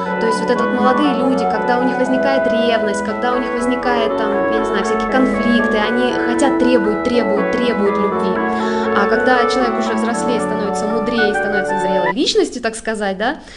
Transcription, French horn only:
\new Staff \with { instrumentName = "French horn" } { \clef bass \time 2/4 \key e \mixolydian \tempo 4 = 119 fis8 fis8 gis8 gis8 | fis8 fis8 fis8 fis8 | gis8 gis4 gis8 | r4 b8 cis'8~ |
cis'4 a4 | gis4 a8 fis'8 | e'4. r8 | cis'8 fis8 gis4 |
a2 | \key d \major b4 a4 | fis4. r8 | fis'4 fis'4 | }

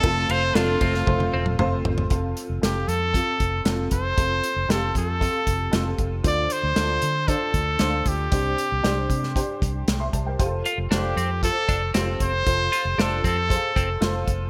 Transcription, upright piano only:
\new Staff \with { instrumentName = "Upright piano" } { \time 4/4 \key f \major \tempo 4 = 116 << { r2. f''4 | r1 | r1 | d4. r2 r8 |
c4. r4. r16 <e'' c'''>16 <c'' a''>16 <bes' g''>16~ | <bes' g''>16 r2. r8. | r1 | } \\ { <a c' f' a'>4 <a c' f' a'>8 <a c' f' a'>8 <a c' f' c''>4 <a c' f' c''>4 | <c' f' a'>4 <c' f' a'>4 <c' f' a'>4 <c' f' a'>4 | <c' f' a'>4 <c' f' g' a'>4 <c' f' a'>4 <c' f' a'>4 | <d' f' c''>4 <d' f' a'>4 <d' f' c''>4 <d' f' c''>4 |
<d' g' c''>4 <d' g' c''>4 <d' g' c''>4 r4 | <f' g' a' c''>4 <f' a' c''>4 <f' a' c''>4 <f' g' a' c''>4 | <f' a' c''>4 <f' a' c''>4 <f' aes' a' c''>4 <f' a' c''>4 | } >> }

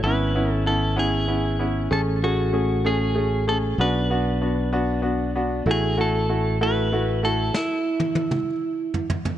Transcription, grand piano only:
\new Staff \with { instrumentName = "Grand piano" } { \time 6/8 \key fis \minor \tempo 4. = 64 <b cis' e'>8 <b cis' e'>8 <b cis' e'>8 <b cis' e'>8 <b cis' e'>8 <b cis' e'>8 | <a cis' gis'>8 <a cis' gis'>8 <a cis' gis'>8 <a cis' gis'>8 <a cis' gis'>8 <a cis' gis'>8 | <b d' fis'>8 <b d' fis'>8 <b d' fis'>8 <b d' fis'>8 <b d' fis'>8 <b d' fis'>8 | <a e' fis'>8 <a e' fis'>8 <a e' fis'>8 <a e' fis'>8 <a e' fis'>8 <a e' fis'>8 |
r2. | }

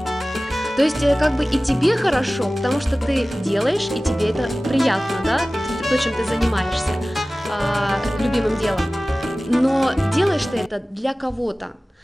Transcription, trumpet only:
\new Staff \with { instrumentName = "Trumpet" } { \time 4/4 \key a \mixolydian \tempo 4 = 203 a'8 cis''4 b'4 a'4 a'8~ | a'4. r2 r8 | r1 | r1 |
e'8 g'4 a'8 b'8 a'4 cis''8~ | cis''8 b'8 a'8 fis'8 fis'4. r8 | gis'8 e'4 d'8 cis'8 d'4 cis'8~ | cis'8 d'8 e'8 g'8 g'4. r8 |
d'8 fis'4 g'8 a'8 g'4 r8 | }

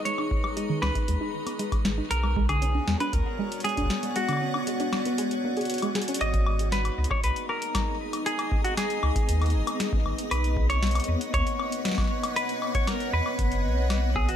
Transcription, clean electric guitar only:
\new Staff \with { instrumentName = "Clean electric guitar" } { \time 4/4 \key gis \minor \tempo 4 = 117 cis''4. b'2 r8 | ais'8. gis'4 b'16 ais'4 gis'4 | fis'2. r4 | dis''4 b'8. cis''16 b'8 ais'4 r8 |
gis'8. fis'16 gis'2 r4 | b'8. cis''4~ cis''16 cis''2 | b'8. cis''16 ais'8 b'4. r8 gis'16 fis'16 | }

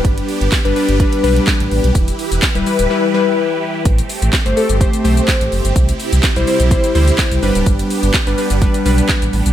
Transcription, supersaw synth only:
\new Staff \with { instrumentName = "Supersaw synth" } { \time 4/4 \key g \major \tempo 4 = 126 << { g'1 | b'1 | g'1~ | g'1~ |
g'1 | } \\ { <b d'>1 | <e e'>1 | <a c'>1 | <c e'>2.~ <c e'>8 <b d'>8~ |
<b d'>1 | } >> }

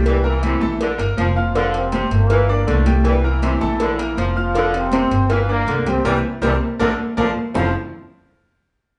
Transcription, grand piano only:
\new Staff \with { instrumentName = "Grand piano" } { \time 4/4 \key f \major \tempo 4 = 160 <g g' g''>8 <bes bes' bes''>8 <e' e'' e'''>8 <a a' a''>4 <bes bes' bes''>4 <f' f'' f'''>8 | <f f' f''>4 <c' c'' c'''>4 <f' f'' f'''>8 <d' d'' d'''>4 <g g' g''>8~ | <g g' g''>8 <bes bes' bes''>8 <e' e'' e'''>8 <a a' a''>4 <bes bes' bes''>4 <f' f'' f'''>8 | <f f' f''>4 <c' c'' c'''>4 <f' f'' f'''>8 <d' d'' d'''>4 <g g' g''>8 |
<g' bes' c''>8 r8 <g' bes' c''>8 r8 <a' bes' d''>8 r8 <a' bes' d''>8 r8 | <f c' e' f' a' c''>8 r2. r8 | }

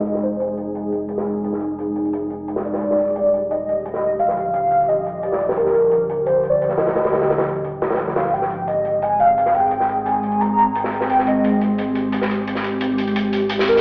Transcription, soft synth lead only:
\new Staff \with { instrumentName = "Soft synth lead" } { \time 4/4 \key ees \major \tempo 4 = 174 ees''8 c''4 r2 r8 | r2. r8 d''8~ | d''2 ees''2 | f''2 ees''4 d''4 |
bes'2 \tuplet 3/2 { c''4 d''8~ } d''8 ees''8~ | ees''4. r2 f''8 | g''4 ees''4 aes''8 f''4 g''8~ | g''4 aes''4 bes''4 g''4 |
g''8 ees''4 r2 r8 | r2. r8 bes'8 | }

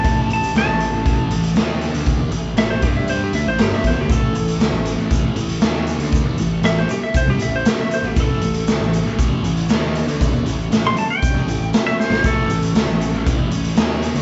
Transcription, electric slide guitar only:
\new Staff \with { instrumentName = "Electric slide guitar" } { \time 4/4 \key a \mixolydian \tempo 4 = 118 a''8 a''8 a''2. | r4 e''16 c''16 g'16 e''16 c''16 g'16 e''16 c''16 g'16 e''16 c''16 g'16 | a'2 r2 | r4 e''16 c''16 g'16 e''16 c''16 g'16 e''16 c''16 g'16 e''16 c''16 g'16 |
a'2 r2 | r4 r16 c'''16 a''16 g''4. e''16 c''8 | a'2 r2 | }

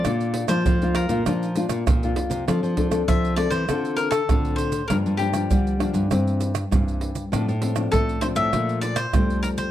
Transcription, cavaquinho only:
\new Staff \with { instrumentName = "Cavaquinho" } { \time 4/4 \key bes \major \tempo 4 = 99 d''8. c''8. bes'4 r4. | \key f \major r4 e''8 d''16 c''8. bes'16 a'8. c''8 | bes'8 g'2 r4. | r4 a'8 c''16 e''8. d''16 c''8. bes'16 c''16 | }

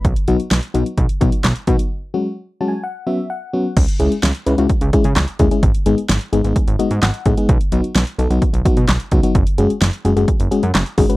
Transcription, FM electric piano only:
\new Staff \with { instrumentName = "FM electric piano" } { \time 4/4 \key cis \minor \tempo 4 = 129 << { r1 | r4 \tuplet 3/2 { r8. a''16 gis''8 } fis''8 e''8 fis''4 | r1 | r2 r8 dis''8 fis''4 |
r1 | r1 | } \\ { r8 <fis b dis' fis'>16 r8. <fis b dis' fis'>16 r8. <fis b dis' fis'>16 r8. <fis b dis' fis'>16 r16 | r8 <fis gis cis' fis'>16 r8. <fis gis cis' fis'>16 r8. <fis b cis' fis'>16 r8. <fis b cis' fis'>16 r16 | r8 <gis cis' e' gis'>16 r8. <gis cis' e' b'>16 <gis cis' e' fis'>16 r8 <gis cis' e' gis'>16 r8. <gis cis' e' gis'>16 <gis cis' e' gis'>16 | r8 <gis b dis' gis'>16 r8. <gis b dis' gis'>16 <gis b dis' gis'>16 r8 <gis b dis' fis'>16 r8. <gis b dis' gis'>16 <gis b dis' gis'>16 |
r8 <fis b dis' fis'>16 r8. <fis b dis' a'>16 <fis b dis' fis'>16 r8 <fis b dis' fis'>16 r8. <fis b dis' fis'>16 <fis b dis' fis'>16 | r8 <gis cis' fis' gis'>16 r8. <gis cis' fis' gis'>16 <gis cis' fis' gis'>16 r8 <gis cis' fis' gis'>16 r8. <gis cis' fis' gis'>16 <gis cis' fis' b'>16 | } >> }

